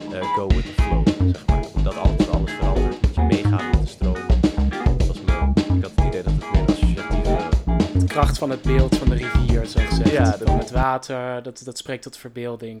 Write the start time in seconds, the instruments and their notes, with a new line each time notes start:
0.08 muted clean electric guitar stroke, snare
0.21 clean electric guitar E4 G#4 B4, snare, closed hi-hat
0.36 muted clean electric guitar stroke, closed hi-hat
0.50 analog synth bass F#1, kick, crash
0.65 snare
0.78 clean electric guitar A3 E4 G#4, kick, closed hi-hat
0.92 analog synth bass A1
1.06 analog synth bass F#2, muted clean electric guitar stroke, snare, closed hi-hat
1.20 analog synth bass F#2, muted clean electric guitar stroke
1.34 closed hi-hat
1.48 analog synth bass F#1, clean electric guitar A3 E4 G#4, kick, closed hi-hat
1.63 muted clean electric guitar stroke, closed hi-hat
1.76 analog synth bass G#1, muted clean electric guitar stroke, snare
1.91 clean electric guitar A3 E4 G#4, closed hi-hat
2.05 analog synth bass G#1, clean electric guitar A3 E4 A4, kick, snare
2.19 analog synth bass A1, muted clean electric guitar stroke, snare, closed hi-hat
2.33 analog synth bass A1, muted clean electric guitar stroke, kick
2.47 clean electric guitar A3 E4 G#4, snare, closed hi-hat
2.61 analog synth bass G1, clean electric guitar A3 E4 G#4, snare, closed hi-hat
2.75 analog synth bass G#1, clean electric guitar B3 F#4 G#4, closed hi-hat
2.91 snare
3.04 muted clean electric guitar stroke, kick, closed hi-hat
3.17 analog synth bass D#2, clean electric guitar B3 F#4 G#4
3.31 analog synth bass G#2, muted clean electric guitar stroke, snare, closed hi-hat
3.45 analog synth bass G#2, muted clean electric guitar stroke
3.59 clean electric guitar B3 F#4 G#4, closed hi-hat
3.73 analog synth bass G#1, muted clean electric guitar stroke, kick, closed hi-hat
3.87 muted clean electric guitar stroke, closed hi-hat
4.01 analog synth bass B1, snare
4.15 clean electric guitar B3 F#4 G#4, closed hi-hat
4.29 analog synth bass B1, muted clean electric guitar stroke, kick, snare
4.43 analog synth bass C#2, muted clean electric guitar stroke, snare, closed hi-hat
4.57 analog synth bass C#2, muted clean electric guitar stroke, snare
4.71 clean electric guitar B3 F#4 G#4, snare, closed hi-hat
4.86 analog synth bass F1, muted clean electric guitar stroke, kick, closed hi-hat
5.00 analog synth bass F#1, kick, closed hi-hat
5.15 snare
5.28 clean electric guitar A#3 E4 G#4, kick, closed hi-hat
5.41 analog synth bass C#2
5.55 analog synth bass F#2, muted clean electric guitar stroke, snare, closed hi-hat
5.70 analog synth bass F#2, muted clean electric guitar stroke
5.85 closed hi-hat
5.98 analog synth bass F#1, clean electric guitar A#3 E4 G#4, kick, closed hi-hat
6.12 muted clean electric guitar stroke, closed hi-hat
6.26 analog synth bass G#1, muted clean electric guitar stroke, snare
6.41 clean electric guitar A#3 E4 G#4, closed hi-hat
6.54 analog synth bass G#1, clean electric guitar A#3 E4 A#4, kick, snare
6.68 analog synth bass A#1, muted clean electric guitar stroke, snare, closed hi-hat
6.82 analog synth bass A#1, muted clean electric guitar stroke, kick
6.97 clean electric guitar A#3 E4 G#4, snare, closed hi-hat
7.10 analog synth bass F1, clean electric guitar A#3 E4 G#4, snare, closed hi-hat
7.24 analog synth bass F#1, clean electric guitar A#3 E4 G#4, closed hi-hat
7.38 snare
7.52 muted clean electric guitar stroke, kick, closed hi-hat
7.67 analog synth bass A#1, clean electric guitar A#3 E4 G#4
7.80 analog synth bass F#2, muted clean electric guitar stroke, snare, closed hi-hat
7.95 analog synth bass F#2, muted clean electric guitar stroke
8.08 clean electric guitar A#3 E4 G#4, closed hi-hat
8.22 analog synth bass F#1, muted clean electric guitar stroke, kick, closed hi-hat
8.36 muted clean electric guitar stroke, closed hi-hat
8.51 snare
8.64 analog synth bass G#1, clean electric guitar A#3 E4 G#4, closed hi-hat
8.79 muted clean electric guitar stroke, kick, snare
8.92 analog synth bass G#1, muted clean electric guitar stroke, snare, closed hi-hat
9.07 analog synth bass G#1, muted clean electric guitar stroke, kick
9.21 clean electric guitar A#3 E4 G#4, snare, open hi-hat
9.35 analog synth bass F1, muted clean electric guitar stroke, kick
9.48 analog synth bass F#1, kick, closed hi-hat
9.64 snare
9.77 clean electric guitar A3 E4 G#4, kick, closed hi-hat
9.91 analog synth bass A1
10.05 analog synth bass F#2, muted clean electric guitar stroke, snare, closed hi-hat
10.19 analog synth bass F#2, muted clean electric guitar stroke
10.33 closed hi-hat
10.47 analog synth bass F#1, clean electric guitar A3 E4 G#4, kick, closed hi-hat
10.61 muted clean electric guitar stroke, closed hi-hat
10.75 analog synth bass G#1, muted clean electric guitar stroke, snare